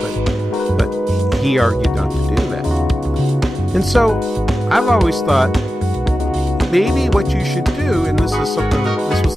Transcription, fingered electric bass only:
0.15 G#1
0.27 G#2
0.69 F#2
1.08 F#2
1.33 G#2
1.60 F#2
1.73 B1
1.85 C#2
2.13 C#2
2.65 D#2
3.05 C#2
3.18 C#3
3.58 F#2
3.70 F1
3.83 F#1
3.96 G#1
4.36 G#1
4.49 G#2
4.89 F#2
5.29 F#2
5.55 G#2
5.81 F#2
5.94 B1
6.08 C#2
6.34 C#2
6.87 D#2
7.27 C#2
7.40 C#3
7.80 F#2
7.93 F1
8.06 F#1
8.19 G#1
8.59 G#1
8.72 G#2
9.13 F#2

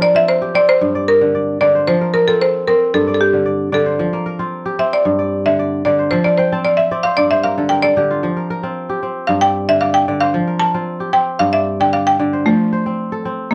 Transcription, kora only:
Already playing: F3 C4 F4 G4
0.01 A#4
0.15 C4 F4
0.42 G4
0.55 C4
0.81 G2
0.95 D5
1.21 D3
1.35 D5
1.61 D3 D5
1.75 C5
1.88 F3
2.01 A#4
2.14 A#4
2.28 C4 F4
2.68 C4
2.94 G2
3.07 D5
3.33 D3
3.46 D5
3.72 D3 D5
3.86 C5
3.99 F3
4.13 A#3
4.26 A#4
4.39 C4 F4
4.66 G4
4.79 C4
5.05 G2
5.19 D5
5.46 D3
5.59 D5
5.85 D3 D5
5.99 C5
6.12 F3 E5
6.26 F5
6.39 G5
6.52 C4 A5
6.65 F5
6.79 E5
6.91 C4 D5
7.05 C5
7.18 G2 D5
7.31 C5
7.44 A#4
7.58 D3 A4
7.71 A#4
7.84 A4
7.97 D3 G4
8.11 F4
8.23 F3
8.37 A#4
8.50 A#4
8.63 C4 F4
8.89 G4
9.03 C4
9.29 G2
9.42 D5
9.69 D3
9.82 D5
10.08 D3 D5
10.21 C5
10.34 F3
10.47 A#4
10.61 A#4
10.74 C4 F4
11.00 G4
11.13 C4
11.40 G2
11.54 D5
11.80 D3
11.94 D5
12.19 D3 D5
12.33 C5
12.46 F3
12.73 C5
12.86 C4
13.12 A4
13.25 C4

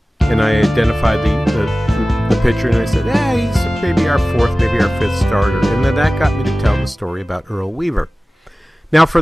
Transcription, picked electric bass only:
0.21 D2
0.52 D2
0.63 D2
0.84 D2
1.05 D2
1.26 D2
1.47 D2
1.68 G1
1.89 A1
2.19 A1
2.30 A1
2.51 A1
2.72 A1
2.93 A1
3.14 A1
3.34 G1
3.55 F1
3.87 F1
3.97 F1
4.18 F1
4.39 F1
4.59 F1
4.79 F1
5.00 F1
5.21 G1
5.52 G1
5.62 G1
5.83 G1
6.04 G1
6.24 G1
6.45 G1
6.66 C2

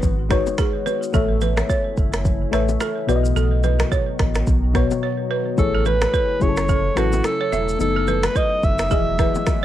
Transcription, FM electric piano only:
Already playing: G#3 D#4 F#4 B4
0.29 G#3 D#4 F#4 C#5
1.12 A3 A4 C#5 E5
2.51 A3 A4 C#5 E5
3.07 B2 B3 F#4 D5
3.16 D#5
4.73 B2 B3 F#4 C#5
5.57 A3 E4 G#4 C#5
6.40 F#3 C#4 E4 G#4
6.49 A4
6.95 F#3 C#4 E4 A4
7.79 B3 D#4 A4
8.90 E3 E4 G#4 D#5
9.18 E3 E4 G#4 E5

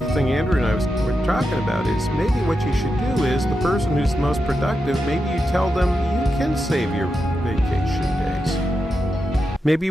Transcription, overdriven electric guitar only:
Already playing: B2 D#3 F#3 B3 D#4 A#4
0.51 G#2 D#3 F#3 B3 D#4 G#4
1.39 F#3 B3 D#4 G#4
1.83 F#3 B3 D#4 G#4
2.26 G#2 D#3 F#3
2.31 B3 D#4 G#4
4.04 C#3 G#3 B3 F4 G#4
4.92 G#3 B3 F4
4.96 G#4
5.35 F4 G#4
5.39 B3
5.79 C#3 G#3 B3
5.84 F4 G#4
7.55 F#3 C#4
7.60 E4 A#4
9.32 F#3 C#4
9.36 E4 A#4

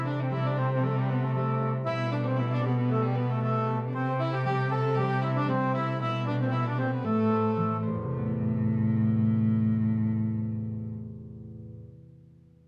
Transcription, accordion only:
0.06 D4
0.22 C4
0.32 E4
0.45 D4
0.58 C4
0.72 C4
0.82 A3
0.98 G3
1.08 B3
1.23 A3
1.34 A3
1.86 E4
2.12 D4
2.23 C4 D4
2.39 E4
2.53 D4
2.65 B3
2.79 B3
2.92 A3
3.06 G3
3.17 B3
3.30 A3
3.42 A3
3.94 C4
4.20 E4
4.33 G4
4.46 G4
4.71 A4
4.97 G4
5.23 E4
5.36 D4
5.48 C4
5.74 E4
6.01 E4
6.26 D4
6.41 C4
6.52 E4
6.67 D4
6.79 C4
6.94 B3
7.04 A3

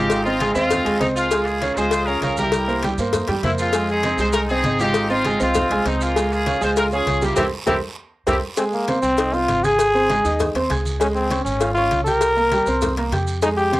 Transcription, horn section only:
Already playing: C4 D#4 G4
0.24 C4 F4
0.53 C4 F4
0.99 D#4
1.16 G#3 A#3 F4
1.45 F4 G#4
1.76 F4 G#4 C5
2.06 A#4
2.22 A#4
2.39 E4 G4 A#4
3.44 E4
3.59 G#3 C4 F4
3.90 C4 D#4 G#4
4.20 C5
4.33 D#4 A#4
4.49 C4 D#4 G#4
4.80 C4 D#4 G4
5.10 C4 F4
5.41 C4 F4
5.87 D#4
6.01 G#3 A#3 F4
6.32 F4 G#4
6.63 C5
6.77 F4 A#4
6.93 F4 G#4
7.22 A#3 E4 G4
7.36 C4 E4 G4
7.66 C4 E4 G4
8.28 C4 E4 G4

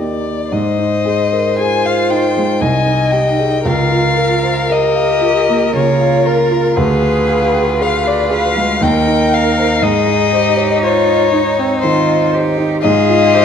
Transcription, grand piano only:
0.00 A#3 D#4 G4
0.52 G#2
0.78 D#4
1.05 G#4
1.33 A#4
1.59 G#4
1.85 C5
2.11 D#4
2.37 G#3
2.61 C2
2.86 D#4
3.13 G4
3.39 G#4
3.65 C#2
3.91 F4
4.17 A#4
4.43 C5
4.69 A#4
4.96 F5
5.21 F4
5.49 A#3
5.73 C#3
6.00 F5
6.25 A#4
6.51 F4
6.77 D2
7.02 G#4
7.28 F5
7.53 G5
7.79 G#4
8.04 F5
8.29 G#4
8.56 G#3
8.81 D#2
9.06 D#4
9.33 A#4
9.58 C5
9.81 G#2
10.07 D#4
10.33 C5
10.57 C#5
10.83 C5
11.09 D#5
11.32 D#4
11.59 C4
11.83 D#3
12.07 D#5
12.33 C5
12.57 D#4
12.84 G#2
13.09 F4
13.34 C5

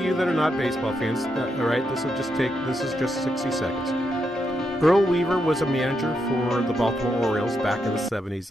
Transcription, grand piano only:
Already playing: C4 F4 G4 C5
0.05 C4
0.16 F4
0.28 C4
0.40 F4
0.52 G4
0.65 C5
0.76 C4
0.88 D4
1.00 C4
1.12 D4
1.24 E4
1.36 C5
1.48 C4
1.60 D4
1.72 C4
1.84 D4
1.96 E4
2.08 C5
2.20 C4
2.32 D4
2.44 C4
2.56 D4
2.68 F4
2.80 C5
2.92 C4
3.04 D4
3.16 C4
3.28 D4
3.40 F4
3.52 C5
3.64 C4
3.76 D4
3.87 C4
4.00 D4
4.11 F4
4.23 C5
4.35 C4
4.47 D4
4.59 D4
4.71 F4
4.83 G4
4.95 D5
5.07 D4
5.19 F4
5.31 D4
5.43 F4
5.55 G4
5.67 D5
5.79 G4
5.90 D4
6.03 F4
6.15 A#4
6.27 A#4
6.39 F4
6.51 C4
6.63 F4
6.75 G4
6.87 C5
6.99 C4
7.11 F4
7.23 C4
7.35 F4
7.47 G4
7.59 C5
7.71 C4
7.84 F4
7.96 C4

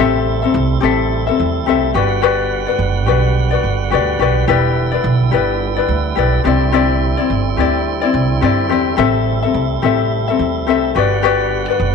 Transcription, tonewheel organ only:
Already playing: G3 E4
0.00 C3 A3
1.95 D3 B3 F#5
4.48 B3 E4
6.45 D3 G3 C4 E4
8.97 C3 G3 A3
10.96 D3 B3 F#5

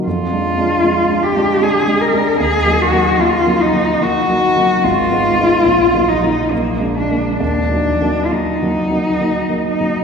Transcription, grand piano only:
0.07 F2
0.33 G#3 D4
0.58 G#3 D4
0.84 G#3 D4
1.10 G#3 D4
1.37 G#3 D4
1.62 G#3 D4
1.88 G#3 D4
2.14 G#3 D4
2.40 D#2
2.66 F#3 A#3 D#4
2.93 F#3 A#3 D#4
3.18 F#3 A#3 D#4
3.47 F#3 A#3 D#4
3.73 F#3 A#3 D#4
4.01 F#3 A#3 D#4
4.30 F#3 A#3 D#4
4.57 F#3 A#3 D#4
4.84 G#1
5.12 G#3 B3 D#4
5.40 G#3 B3 D#4
5.65 A#1
5.94 F#3 A#3 D#4
6.23 F#3 A#3 D#4
6.51 A#1
6.80 G#3 A#3 D4
7.10 G#3 A#3 D4
7.40 D#2
7.72 F#3 A#3 D#4
8.01 F#3 A#3 D#4
8.33 F#3 A#3 D#4
8.62 F#3 A#3 D#4
8.91 F#3 A#3 D#4
9.21 F#3 A#3 D#4
9.50 F#3 A#3 D#4
9.81 F#3 A#3 D#4

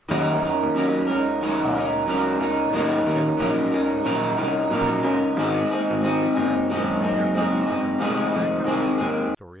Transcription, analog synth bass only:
0.11 D#2
0.63 D#2
1.09 C#2
2.40 C#2
2.74 D#2
3.07 D#2
3.40 A#1
3.74 C#2
4.06 A#1
4.38 C2
4.71 A#1
5.04 C#2
5.37 G#1
5.90 G#1
6.37 F#1
7.69 F#1
8.02 F1
8.35 F1
8.67 C2
9.01 D#2

